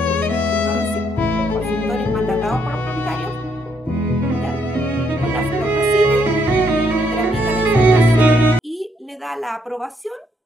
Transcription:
0.00 1.13 E2 medium
0.00 1.13 G#3 medium
0.00 0.23 C#5 medium
0.10 0.45 G#4 soft
0.22 0.30 D#5 medium
0.31 0.66 B3 soft
0.31 0.94 E5 medium
0.52 0.87 G#4 soft
0.75 1.09 B3 soft
0.96 1.17 G#4 soft
1.17 2.02 A1 medium
1.17 1.63 A3 soft
1.17 1.48 E4 medium
1.38 1.74 C#5 soft
1.51 1.55 A4 medium
1.60 2.05 G#3 medium
1.60 1.96 C#4 soft
1.60 1.94 G#4 medium
1.83 2.05 C#5 soft
1.95 2.07 G#4 medium
2.05 2.49 A1 medium
2.05 2.51 F#3 medium
2.05 2.43 A4 medium
2.28 2.48 F#4 soft
2.28 2.49 C#5 soft
2.42 2.53 G#4 medium
2.50 3.84 B1 medium
2.50 3.67 D#3 medium
2.50 3.66 F#4 medium
2.75 3.11 B4 soft
2.97 3.34 D#4 soft
3.20 3.57 B4 soft
3.43 3.79 D#4 soft
3.66 3.88 B4 soft
3.87 4.73 E2 medium
3.87 4.24 G#3 medium
3.87 4.34 B4 medium
4.09 4.45 B2 soft
4.22 4.33 C#4 medium
4.31 4.64 B3 medium
4.31 4.66 E4 soft
4.31 4.75 E5 medium
4.53 4.88 G#4 soft
4.64 4.76 B3 medium
4.74 5.17 E2 medium
4.74 5.07 C#4 medium
4.74 5.18 D#5 soft
4.96 5.18 B2 soft
5.09 5.13 D#4 medium
5.18 6.03 C#2 medium
5.18 5.51 E4 medium
5.18 5.63 C#5 medium
5.40 5.75 G#2 soft
5.52 5.56 F#4 medium
5.61 5.96 E4 medium
5.61 6.27 G#4 loud
5.61 5.85 E5 medium
5.83 6.17 G#4 soft
5.83 6.06 D#5 medium
6.04 6.45 C#2 medium
6.04 6.27 C#5 medium
6.26 6.47 G#2 soft
6.26 6.48 E4 medium
6.26 6.48 E5 medium
6.46 7.32 A1 medium
6.46 6.70 F#4 medium
6.46 6.92 D#5 medium
6.69 7.03 A2 medium
6.69 6.92 D#4 medium
6.90 7.24 E4 medium
6.90 7.24 F#4 medium
6.90 7.33 C#5 medium
7.12 7.46 A4 soft
7.23 7.32 F#4 medium
7.33 7.74 A1 medium
7.33 7.67 A4 loud
7.33 7.77 C#5 medium
7.55 7.76 A2 medium
7.65 7.77 G#4 medium
7.75 8.59 A#1 medium
7.75 7.98 F#4 loud
7.75 8.21 E5 medium
7.96 8.30 A#2 medium
7.96 8.17 E4 loud
8.17 8.38 D#4 loud
8.17 8.52 E4 medium
8.17 8.59 F#5 medium
8.39 8.53 D#4 medium
8.39 8.59 F#4 medium
8.52 8.59 E4 medium

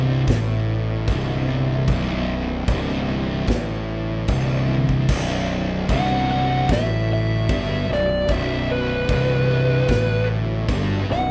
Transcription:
0.00 0.24 C1 loud
0.00 0.26 C2 loud
0.00 5.04 D3 medium
0.00 5.05 E3 medium
0.00 5.04 B3 medium
0.27 1.04 A1 medium
0.27 1.06 A2 loud
0.27 kick loud
0.27 snare loud
0.27 crash medium
1.07 1.84 C1 loud
1.07 1.87 C2 loud
1.07 kick loud
1.07 crash medium
1.88 2.64 B0 loud
1.88 2.68 B1 loud
1.88 kick loud
1.88 crash medium
2.67 3.44 C1 loud
2.67 3.48 C2 loud
2.67 kick loud
2.67 crash medium
3.47 4.24 A1 loud
3.47 4.28 A2 loud
3.47 kick loud
3.47 snare loud
3.47 crash medium
4.28 5.04 C1 loud
4.28 5.08 C2 loud
4.28 kick loud
4.28 crash medium
4.69 high tom medium
4.89 kick medium
5.08 5.85 B0 loud
5.08 5.88 B1 loud
5.08 11.30 D3 medium
5.08 11.30 F#3 medium
5.08 11.30 B3 medium
5.08 kick loud
5.08 crash loud
5.08 crash medium
5.89 6.65 C1 loud
5.89 6.68 C2 loud
5.89 6.30 F#5 loud
5.89 kick loud
5.89 crash medium
6.31 6.69 F#5 medium
6.69 7.45 A1 medium
6.69 7.48 A2 loud
6.69 7.10 E5 loud
6.69 kick loud
6.69 snare loud
6.69 crash medium
7.13 7.89 E5 medium
7.49 7.86 G1 loud
7.49 7.88 G2 loud
7.49 kick loud
7.49 crash medium
7.88 8.26 B0 medium
7.88 8.21 B1 medium
7.88 snare soft
7.93 8.30 D5 medium
8.27 9.05 B0 loud
8.27 9.07 B1 loud
8.27 kick loud
8.27 crash medium
8.32 8.69 E5 medium
8.71 10.26 B4 medium
9.08 9.85 C1 loud
9.08 9.89 C2 loud
9.08 kick loud
9.08 crash medium
9.88 10.64 A1 medium
9.88 10.68 A2 loud
9.88 kick loud
9.88 snare loud
9.88 crash medium
10.68 11.06 G1 loud
10.68 11.08 G2 loud
10.68 kick loud
10.68 crash medium
11.09 11.30 B0 medium
11.09 11.30 B1 medium
11.09 11.30 F#5 loud
11.09 snare soft

